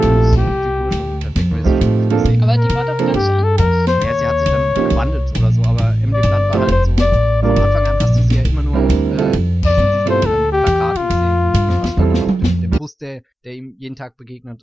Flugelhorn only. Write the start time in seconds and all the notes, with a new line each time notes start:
Already playing: A4
0.37 G4
2.57 A#4
3.15 G4
3.44 A4
3.59 A#4
3.87 C5
4.04 C#5
6.13 D5
6.57 C5
6.72 C5
7.00 D5
7.43 D5
9.66 D5
10.10 C5
10.26 A4
10.52 G4
10.97 F4